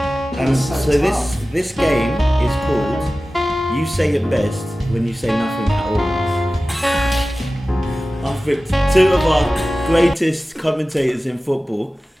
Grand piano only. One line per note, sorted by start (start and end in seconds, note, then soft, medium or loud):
0.48 1.13 D#3 medium
0.48 1.14 G#3 soft
0.48 1.14 C#4 soft
0.48 1.14 F4 medium
1.78 2.03 D#3 medium
1.78 2.03 G#3 medium
1.78 2.03 C#4 medium
1.78 2.03 F4 medium
2.93 3.06 D#3 medium
2.93 3.06 G#3 medium
2.93 3.06 C#4 medium
2.93 3.06 D#4 medium
4.22 4.78 D#3 medium
4.22 4.78 G#3 medium
4.22 4.78 C#4 soft
4.22 4.78 F4 medium
5.96 6.51 F#3 medium
5.96 6.51 C4 medium
5.96 6.51 F4 medium
5.96 6.51 G#4 medium
7.68 8.24 F#3 medium
7.68 8.24 C4 medium
7.68 8.24 F4 medium
7.68 8.24 G#4 medium
9.41 9.97 A#3 medium
9.41 9.97 D#4 medium
9.41 9.97 F4 medium
9.41 9.97 F#4 medium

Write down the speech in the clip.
Um, so so this this game is called "You Say It Best When You Say Nothing at All." I've picked two of our greatest commentators in football,